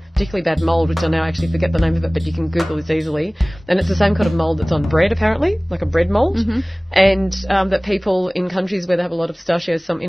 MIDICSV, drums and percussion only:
0, 0, Header, 1, 2, 480
1, 0, Start_track
1, 0, Tempo, 810811
1, 1058, Time_signature, 4, 2, 24, 8
1, 4801, End_track
2, 0, Start_track
2, 0, Title_t, "Drums"
2, 98, Note_on_c, 9, 36, 97
2, 157, Note_off_c, 9, 36, 0
2, 340, Note_on_c, 9, 54, 73
2, 399, Note_off_c, 9, 54, 0
2, 577, Note_on_c, 9, 39, 123
2, 636, Note_off_c, 9, 39, 0
2, 818, Note_on_c, 9, 54, 67
2, 877, Note_off_c, 9, 54, 0
2, 1057, Note_on_c, 9, 36, 120
2, 1116, Note_off_c, 9, 36, 0
2, 1301, Note_on_c, 9, 54, 68
2, 1360, Note_off_c, 9, 54, 0
2, 1540, Note_on_c, 9, 39, 103
2, 1599, Note_off_c, 9, 39, 0
2, 1777, Note_on_c, 9, 54, 61
2, 1836, Note_off_c, 9, 54, 0
2, 2017, Note_on_c, 9, 36, 107
2, 2076, Note_off_c, 9, 36, 0
2, 2257, Note_on_c, 9, 54, 75
2, 2316, Note_off_c, 9, 54, 0
2, 2496, Note_on_c, 9, 38, 65
2, 2555, Note_off_c, 9, 38, 0
2, 2736, Note_on_c, 9, 45, 88
2, 2795, Note_off_c, 9, 45, 0
2, 2866, Note_on_c, 9, 43, 96
2, 2925, Note_off_c, 9, 43, 0
2, 4801, End_track
0, 0, End_of_file